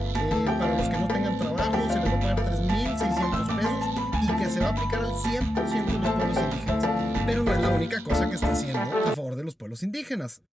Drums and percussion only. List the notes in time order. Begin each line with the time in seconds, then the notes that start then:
0.15 cowbell, high conga, low timbale, low agogo, short guiro, claves
0.31 cowbell, high conga, short guiro
0.46 cowbell, high conga, low agogo, long guiro
0.62 high conga, low agogo, claves
0.78 cowbell, high conga, low timbale, short guiro
0.94 cowbell, high conga, low agogo, short guiro
1.10 cowbell, high conga, low agogo, long guiro, claves
1.26 high conga, low agogo
1.42 cowbell, high conga, low timbale, short guiro
1.58 cowbell, low agogo, short guiro
1.73 cowbell, high conga, low conga, low agogo, long guiro, claves
1.89 high conga, low agogo
2.05 cowbell, high conga, low timbale, low agogo, short guiro, claves
2.21 cowbell, high conga, short guiro
2.37 cowbell, low agogo, long guiro
2.54 high conga
2.69 cowbell, high conga, low timbale, low agogo, short guiro, claves
2.85 cowbell, high conga, short guiro
3.00 cowbell, high conga, low agogo, long guiro
3.17 high conga, high timbale, low agogo, claves
3.33 cowbell, high conga, low timbale, short guiro
3.48 cowbell, high conga, low timbale, low agogo, short guiro
3.64 cowbell, low agogo, long guiro, claves
3.81 high conga, low agogo
3.96 cowbell, high conga, low timbale, short guiro
4.12 cowbell, high conga, low agogo, short guiro
4.28 cowbell, high conga, low conga, low agogo, long guiro, claves
4.44 high conga, low agogo
4.61 cowbell, high conga, low timbale, low agogo, short guiro, claves
4.76 cowbell, short guiro
4.92 cowbell, high conga, low agogo, long guiro
5.09 high conga
5.24 cowbell, high conga, low timbale, low agogo, short guiro, claves
5.40 cowbell, high conga, short guiro
5.55 cowbell, high conga, low agogo, long guiro
5.72 high conga, low agogo, claves
5.87 cowbell, high conga, low timbale, short guiro
6.03 cowbell, high conga, low agogo, short guiro
6.19 cowbell, high conga, low agogo, long guiro, claves
6.36 high conga, low agogo
6.51 cowbell, high conga, low timbale, short guiro
6.67 cowbell, high conga, low agogo, short guiro
6.83 cowbell, high conga, low conga, low agogo, long guiro, claves
6.99 high conga, low conga, low agogo
7.15 cowbell, high conga, low timbale, low agogo, short guiro, claves
7.31 cowbell, short guiro
7.46 cowbell, high conga, high timbale, long guiro, claves
7.62 cowbell, high conga, high timbale, long guiro, claves
8.10 cowbell, high conga, high timbale, long guiro, claves
8.42 cowbell, high conga, high timbale, long guiro, claves
8.74 cowbell, high conga, low agogo, long guiro, claves
8.90 high conga, low agogo
9.06 cowbell, high conga, low timbale, short guiro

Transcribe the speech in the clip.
Eh, para los que no tengan trabajo, se les va a pagar 3.600 pesos y que se va a aplicar al 100% de los pueblos indígenas. Pero no es la única cosa que está haciendo a favor de los pueblos indígenas,